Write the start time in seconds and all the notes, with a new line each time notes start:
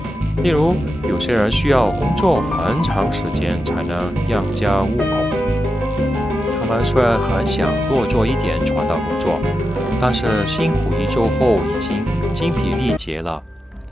Already playing: C2
0.04 cowbell, high conga, low timbale, low agogo, short guiro, maracas
0.21 G#1, high conga, short guiro, maracas
0.37 D#3 G#3 C4, cowbell, high conga, low agogo, long guiro, maracas
0.54 low agogo
0.70 D2, cowbell, high conga, low timbale, short guiro, maracas
0.87 cowbell, high conga, low agogo, short guiro, maracas
1.03 F3 G#3 C4, cowbell, high conga, low agogo, long guiro, maracas
1.20 cowbell, high conga, maracas
1.36 cowbell, high conga, low timbale, low agogo, short guiro, maracas
1.52 G1, high conga, low conga, low agogo, short guiro, maracas
1.69 F3 B3 D4, cowbell, high conga, low conga, low agogo, long guiro, maracas
1.86 F5, high conga
2.01 C2 G#5, cowbell, high conga, low timbale, low agogo, short guiro, maracas
2.18 B5, cowbell, high conga, low agogo, short guiro, maracas
2.35 D#3 C4 D4 C6, cowbell, high conga, long guiro, maracas
2.51 D6, low agogo
2.68 C6, cowbell, high conga, low timbale, low agogo, short guiro, maracas
2.79 B5
2.84 G#1, high conga, short guiro, maracas
2.90 G5
3.01 G#3 C4 D#4 F5, cowbell, high conga, low agogo, long guiro, maracas
3.17 high conga, low agogo, maracas
3.33 D2, cowbell, high conga, low timbale, short guiro, maracas
3.50 cowbell, high conga, low agogo, short guiro, maracas
3.66 F3 G#3 C4, cowbell, high conga, low agogo, long guiro, maracas
3.83 cowbell, high conga, maracas
4.00 cowbell, high conga, low timbale, low agogo, short guiro, maracas
4.16 G1, high conga, low conga, high timbale, low agogo, short guiro, maracas
4.32 F3 B3 D4, cowbell, high conga, low agogo, long guiro, maracas
4.49 low timbale
4.66 C2, cowbell, high conga, low timbale, low agogo, short guiro, maracas
4.82 cowbell, high conga, low timbale, low agogo, short guiro, maracas
4.99 D#3 D#4 D#5, cowbell, high conga, long guiro, maracas
5.15 high conga, low agogo, maracas
5.31 G3 B3 G4 B4 G5, cowbell, high conga, low timbale, low agogo, short guiro, maracas
5.48 G#1, high conga, short guiro, maracas
5.64 G#3 C4 G#4 C5 G#5, cowbell, low agogo, long guiro, maracas
5.81 C4 C5 C6, high conga, low agogo
5.97 D2 C4 C5, cowbell, high conga, low timbale, short guiro, maracas
6.14 G#3 G#4 G#5, cowbell, high conga, low agogo, short guiro, maracas
6.30 G#3 G#4, cowbell, high conga, low agogo, long guiro, maracas
6.47 C4 C5 C6, cowbell, maracas
6.63 cowbell, high conga, low timbale, low agogo, short guiro, maracas
6.79 G1 F3 G#3 F4 G#4 F5, high conga, low conga, low agogo, short guiro, maracas
6.96 G3 G4, cowbell, high conga, low agogo, long guiro, maracas
7.13 G3 B3 G4 B4 B5, high conga
7.29 C2, cowbell, high conga, low timbale, low agogo, short guiro, maracas
7.46 G3 G4 G5, cowbell, high conga, low agogo, short guiro, maracas
7.62 D#3 D#4 D#5, cowbell, high conga, long guiro, maracas
7.78 low agogo, maracas
7.95 G3 B3 G4 B4 G5, cowbell, high conga, low timbale, low agogo, short guiro, maracas
8.11 G#1, high conga, short guiro, maracas
8.28 G#3 C4 G#4 C5 G#5, cowbell, high conga, low agogo, long guiro, maracas
8.44 C4 C5 C6, high conga, low agogo
8.60 D2 C4 C5, cowbell, low timbale, short guiro, maracas
8.77 G#3 G#4 G#5, cowbell, high conga, low agogo, short guiro, maracas
8.93 G#3 G#4, cowbell, high conga, low agogo, long guiro, maracas
9.10 C4 C5 C6, cowbell, high conga, maracas
9.26 cowbell, high conga, low timbale, low agogo, short guiro, maracas
9.42 G1 F3 G#3 F4 G#4 F5, high conga, low conga, low agogo, short guiro, maracas
9.59 G3 G4, cowbell, high conga, low conga, low agogo, long guiro, maracas
9.75 G3 B3 G4 B4 B5, high conga, high timbale
9.87 low timbale
9.92 C2, cowbell, high conga, low agogo, short guiro, maracas
10.09 G3 G4 G5, cowbell, high conga, low timbale, low agogo, short guiro, maracas
10.25 D#3 D#4 D#5, cowbell, high conga, long guiro, maracas
10.42 high conga, low agogo
10.58 G3 B3 G4 B4 G5, cowbell, high conga, low timbale, low agogo, short guiro, maracas
10.74 G#1, high conga, short guiro, maracas
10.91 G#3 C4 G#4 C5 G#5, cowbell, high conga, low agogo, long guiro, maracas
11.08 C4 C5 C6, high conga, low agogo
11.24 D2 C4 C5, cowbell, low timbale, short guiro, maracas
11.40 G#3 G#4 G#5, cowbell, high conga, low agogo, short guiro, maracas
11.57 G#3 G#4, cowbell, high conga, low agogo, long guiro, maracas
11.74 C4 C5 C6, cowbell
11.90 cowbell, high conga, low timbale, low agogo, short guiro, maracas
12.06 G1 F3 F4 F5, high conga, low conga, low agogo, short guiro, maracas
12.23 G3 G4, cowbell, high conga, low conga, low agogo, long guiro, maracas
12.40 G3 B3 G4 B4 B5, high conga, maracas
12.56 C2, cowbell, high conga, low timbale, low agogo, short guiro, maracas
12.72 G3 G4 G5, cowbell, high conga, low agogo, short guiro, maracas
12.88 D#3 D#4 D#5, cowbell, high conga, long guiro, maracas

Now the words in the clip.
例如，有些人需要工作很长时间才能养家糊口，他们虽然很想多做一点传道工作，但是辛苦一周后已经精疲力竭了。